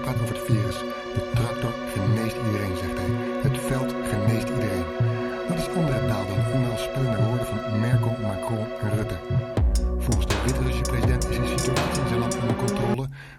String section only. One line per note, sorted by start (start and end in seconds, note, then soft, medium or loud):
0.00 9.53 B3 medium
0.00 9.53 F#4 medium
0.00 9.53 C#5 medium
0.00 3.70 D5 medium
3.72 9.55 E5 medium
9.57 12.94 B3 medium
9.57 12.94 F#4 medium
9.57 12.94 C#5 medium
9.57 12.94 D5 medium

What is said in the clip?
praat over het virus. De tractor geneest iedereen, zegt hij. Het veld geneest iedereen. Dat is andere taal dan de onheilspellende woorden van Merkel, Macron en Rutte. Volgens de Wit-Russische president is de situatie in zijn land onder controle.